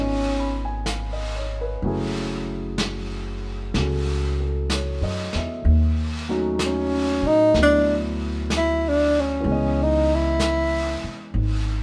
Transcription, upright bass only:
Already playing: G#1
1.82 F#1
3.74 C#2
5.01 F#2
5.35 E2
5.65 D#2
7.22 A2
7.54 D2
9.44 C#2
11.04 muted upright bass stroke
11.34 G#1

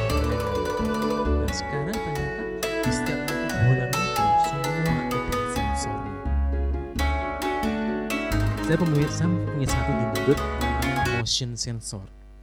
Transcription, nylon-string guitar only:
0.10 D3
0.33 D4 F#4 A4
0.56 D4 F#4 A4
0.79 A3
1.02 D4 F#4 A4
1.25 D4 F#4 A4
1.47 F#3
1.72 E4 F#4 A4
1.94 E4 F#4 A4
2.18 C#3
2.40 E4 F#4 A4
2.63 E4 F#4 A4
2.85 B3
3.09 F#4 B4 D5
3.29 F#4 B4 D5
3.53 F#3
3.76 F#4 B4 D5
3.97 F#4 B4 D5
4.20 E3
4.45 E4 G#4 B4
4.66 E4 G#4 B4
4.89 B2
5.14 E4 G#4 B4
5.35 E4 G#4 B4
5.57 C#3
5.81 C#4 F#4 G#4
6.04 C#4 F#4 G#4
6.26 C#3
6.52 C#4 F4 G#4
6.73 C#4 F4 G#4
6.96 D3
7.21 C#4 D4 F#4
7.42 C#4 D4 F#4
7.62 A3
7.87 C#4 D4 F#4
8.10 C#4 D4 F#4
8.33 G#3
8.56 D#4 G#4 C5
8.78 D#4 G#4 C5
9.00 D#3
9.23 D#4 G#4 C5
9.47 D#4 G#4 C5
9.66 C#3
9.92 A3 C#4 F#4
10.12 A3 C#4 F#4
10.34 C#3
10.59 B3 C#4 F4
10.78 B3 C#4 F4
11.01 F#3

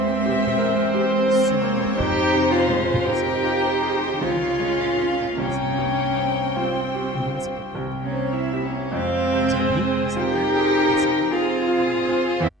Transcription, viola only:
Already playing: C4
1.97 G4
2.51 F4
3.05 G4
4.22 F4
5.37 C#4
6.57 C4
8.03 C#4
8.33 E4
8.64 C#4
8.93 C4
10.17 G4
11.32 F4
12.42 E4

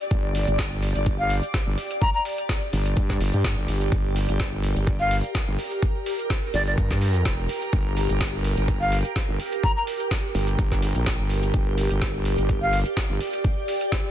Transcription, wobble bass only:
0.11 G1
0.48 G1
0.95 G1
1.67 G1
2.73 G1
2.97 G2
3.21 G1
3.33 G2
3.57 G1
3.68 G1
3.92 G1
4.29 G1
4.76 G1
5.48 G1
6.54 G1
6.78 G2
7.25 F1
7.73 G1
8.10 G1
8.57 G1
9.29 G1
10.35 G1
10.59 G1
10.95 A#1
11.19 G1
11.54 G1
11.91 G1
12.38 G1
13.10 G1

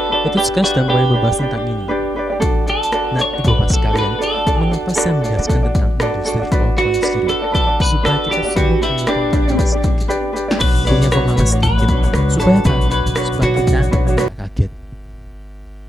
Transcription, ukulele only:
Already playing: D4 F#4 D5
0.10 D4 F#4 B4 D5
0.26 D4 F#4 D5
0.37 D4 G4 B4 D5
0.62 D4 G4 B4 D5
0.88 D4 G4 B4 D5
1.13 D4 G4 B4 D5
1.29 D4 G4 D5
1.39 D4 G4 B4
1.43 D5
1.53 G4 D5
1.57 D4
1.88 D4 G4 B4 D5
2.16 D4 G4 B4 D5
2.30 D4 G4 D5
2.40 D4 F#4 A4 D5
2.66 D4 F#4 A4 D5
2.92 D4 F#4 A4 D5
3.17 D4 F#4 A4 D5
3.33 D4 F#4 D5
3.44 D4 F#4 A4 D5
3.58 D4 F#4 D5
3.93 D4 F#4 A4 D5
4.18 D4 F#4 A4 D5
4.34 D4 F#4 D5
4.46 D4 F#4 A4 D5
4.70 D4 F#4 A4 D5
4.95 D4 F#4 A4 D5
5.21 D4 F#4 A4 D5
5.37 D4 F#4 D5
5.47 D4 F#4 A4 D5
5.63 D4 F#4 D5
6.00 D4 F#4 A4 D5
6.25 D4 F#4 A4 D5
6.40 D4 F#4 D5
6.51 D4 F#4 B4 D5
6.77 D4 F#4 B4 D5
7.02 D4 F#4 B4 D5
7.26 D4 F#4 B4 D5
7.42 D4 F#4 D5
7.52 D4 F#4 B4 D5
7.67 D4 F#4 D5
8.03 D4 F#4 B4 D5
8.28 D4 F#4 B4
8.33 D5
8.45 D4 F#4 D5
8.55 D4 G4 B4 D5
8.82 D4 G4 B4 D5
9.07 D4 G4 B4 D5
9.32 D4 G4 B4 D5
9.48 D4 G4 D5
9.57 D4 G4 B4 D5
9.72 D4 G4 D5
10.08 D4 G4 B4 D5
10.33 D4 G4 B4 D5
10.48 D4 G4 D5
10.59 D4 F#4 B4 C#5
10.85 D4 F#4 B4 C#5
11.11 D4 F#4 B4 C#5
11.36 D4 F#4 B4 C#5
11.51 D4 F#4 C#5
11.77 D4 F#4 C#5
11.88 D4 F#4 B4 C#5
12.04 D4 F#4 C#5
12.13 D4 F#4 B4 C#5
12.39 D4 F#4 B4 C#5
12.65 D4 F#4 B4 C#5
12.88 D4 F#4 B4 C#5
13.15 D4 F#4 B4 C#5
13.41 D4 F#4 B4 C#5
13.55 D4 F#4 C#5
13.80 D4 F#4 C#5
13.91 D4 F#4 B4 C#5
14.07 D4 F#4 C#5
14.17 D4 F#4 B4 C#5

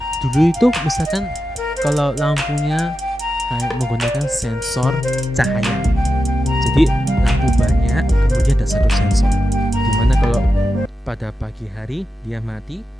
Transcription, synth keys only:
4.82 C3
5.44 G3
5.65 C3
5.85 A#3
6.05 C3
6.45 C3
7.07 G3
7.28 C3
7.48 A#3
7.69 C3
8.09 G2
8.71 G3
8.91 G2
9.11 A#3
9.32 G2
9.73 G2
10.34 G3
10.54 G2
10.75 A#3

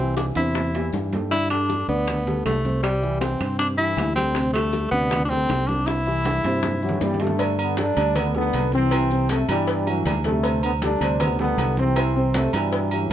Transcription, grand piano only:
0.00 E3 E4 G4
0.36 C3 C4 C5
0.75 E3 E4 G4
1.13 G3 G4 A4
1.32 D3 D4 D5
1.51 G3 G4 A4
1.88 D3 D4 D5
2.27 G3 G4 A4
2.65 C3 C4 C5
3.02 E3 E4 G4
3.40 C3 C4 C5
3.78 E3 E4 G4
4.16 G3 G4 A4
4.36 C3 C4 C5
4.55 G3 G4 A4
4.93 C3 D4 D5
5.31 G3 G4 A4
5.69 C3 C4 C5
6.07 E3 E4 G4
6.45 C3 C4 C5
6.82 E3 E4 G4
7.20 G3 G4 A4
7.39 D3 D4 D5
7.78 G3 G4 A4
7.96 D3 D4 D5
8.35 G3 G4 A4
8.72 C3 C4 C5
8.92 E3 E4 G4
9.11 C3 C4 C5
9.49 E3 E4 G4
9.86 E3 E4 G4
10.25 G3 G4 A4
10.44 C3 C4 C5
10.81 G3 G4 A4
11.00 C3 C4 C5
11.39 G3 G4 A4
11.78 C3 C4 C5
11.97 E3 E4 G4
12.16 C3 C4 C5
12.54 E3 E4 G4
12.92 E3 E4 G4

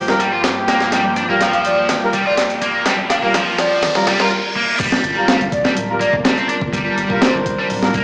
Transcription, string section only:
Already playing: G2 F3 A#3 G4
4.79 G3 D4 F4 A#4

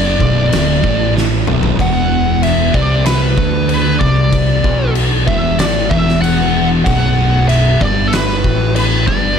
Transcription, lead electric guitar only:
Already playing: D5
1.81 F#5
2.43 E5
2.75 D5
3.06 B4
3.69 B4
4.00 D5
5.27 E5
5.59 D5
5.90 E5
6.22 F#5
6.85 F#5
7.48 E5
7.81 D5
8.08 A4
8.13 B4
8.76 B4
9.07 D5

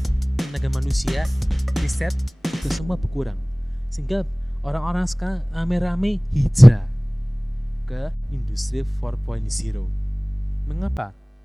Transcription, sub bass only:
0.05 C2
0.56 C2
0.91 G1
1.17 C2
1.93 C2
2.62 G1
2.79 E1
5.53 D1
8.28 G1
10.85 C2

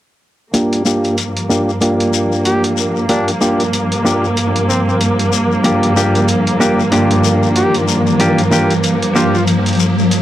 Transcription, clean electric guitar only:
0.54 A#3 D4 F4 G4
0.85 A#3 D4 F4 G4
1.49 A#3 D4 F4 G4
1.81 A#3 D4 F4 G4
3.09 A#3 D4 F4 G4
3.41 A#3 D4 F4 G4
4.05 A#3 D4 F4 G4
5.64 A#3 D4 F4 G4
5.96 A#3 D4 F4 G4
6.60 A#3 D4 F4 G4
6.92 A#3 D4 F4 G4
8.20 A#3 D4 F4 G4
8.51 A#3 D4 F4 G4
9.15 A#3 D4 F4 G4

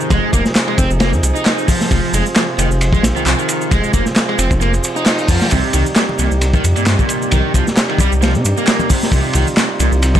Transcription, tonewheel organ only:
Already playing: C3 F3 D#4 G#4
1.91 F4
5.51 G3 D#4 G4
9.13 F4

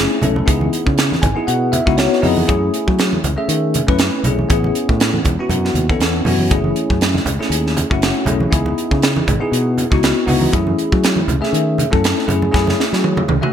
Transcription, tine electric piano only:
Already playing: A3 C#4 E4 G#4
0.21 A3 C#4 E4 A4
0.46 B3 D#4 E4 G#4
1.22 G#5
1.35 B3 D#4 E4 G#4
1.47 F#5
1.72 E5
1.86 B3 D#4 E4 F#4
1.97 C#5
2.21 B3 D#4 E4 G#4 D#5
2.46 A3 C#4 E4 G#4
3.36 A3 C#4 G#4 E5
3.87 A3 C#4 E4 B4
4.24 A3 C#4 E4 G#4
4.49 B3 C#4 E4 G#4
5.39 B3 C#4 E4 F#4
5.89 B3 C#4 E4 A4
6.25 B3 C#4 E4 F#4
6.51 A3 C#4 E4 G#4
7.39 A3 C#4 E4 G#4
7.90 A3 C#4 E4 F#4
8.26 A3 C#4 E4 G#4
8.51 B3 D#4 E4 G#4
9.40 B3 D#4 E4 G#4
9.91 B3 D#4 E4 F#4
10.26 B3 D#4 E4 F#4
10.52 A3 C#4 E4 G#4
11.41 A3 C#4 G#4 E5
11.91 A3 C#4 E4 A4
12.26 A3 C#4 E4 G#4
12.51 A3 C#4 E4 G#4
13.41 A3 C#4 F#4 E5

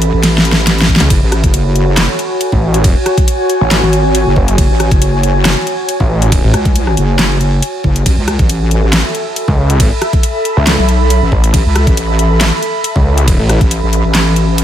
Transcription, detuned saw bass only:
1.00 C#2
2.52 A1
3.61 A1
4.36 F#1
6.00 A1
6.44 A1
9.48 C#2
10.57 C#2
11.32 A1
12.96 C#2
13.39 A1

